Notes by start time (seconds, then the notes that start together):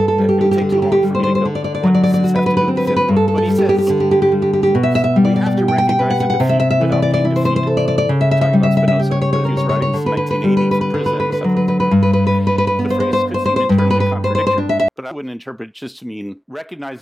Already playing: G2
0.08 A4
0.18 G3
0.29 G4
0.41 G4
0.51 G4
0.61 D3
0.72 G4
0.82 G4
0.92 G4
1.03 G3
1.15 C5
1.23 C5
1.35 C5
1.45 D3
1.55 D5
1.64 D5
1.75 D5
1.83 F#3
1.94 D5
2.03 D5
2.14 D5
2.24 F#4
2.35 B4
2.46 B4
2.57 B4
2.68 C4
2.77 B4
2.87 B4
2.96 B4
3.08 G2
3.16 A4
3.28 A4
3.38 A4
3.48 G3
3.58 G4
3.69 G4
3.78 G4
3.90 D3
4.00 G4
4.11 G4
4.22 G4
4.32 G3
4.42 G4
4.53 G4
4.63 G4
4.75 B2
4.83 E5
4.95 E5
5.04 E5
5.16 G3
5.25 D5
5.36 D5
5.46 D5
5.57 G4
5.68 G5
5.78 G5
5.89 G5
5.99 B4
6.10 F#5
6.20 F#5
6.30 F#5
6.40 C3
6.49 E5
6.60 E5
6.70 E5
6.81 E3
6.92 D5
7.02 D5
7.14 D5
7.25 E4
7.36 C5
7.45 C5
7.56 C5
7.67 A4
7.77 D5
7.88 D5
7.98 D5
8.09 C#3
8.21 E5
8.31 E5
8.41 E5
8.53 G3
8.63 E5
8.77 E5
8.88 E5
9.00 G4
9.11 C#5
9.22 C#5
9.33 C#5
9.45 A#4
9.57 C#5
9.69 C#5
9.82 C#5
9.94 D3
10.06 B4
10.17 B4
10.31 B4
10.44 G3
10.57 B4
10.71 B4
10.81 B4
10.94 D3
11.06 B4
11.20 B4
11.32 B4
11.44 F#3
11.56 B4
11.68 B4
11.80 B4
11.91 G2
12.03 B4
12.13 B4
12.27 B4
12.47 B4
12.58 B4
12.67 B4
12.79 B3
12.90 C5
13.00 C5
13.13 C5
13.34 C5
13.46 C5
13.56 C5
13.69 G2
13.78 B4
13.90 B4
14.00 B4
14.24 C5
14.35 C5
14.47 C5
14.58 D4
14.69 E5
14.80 E5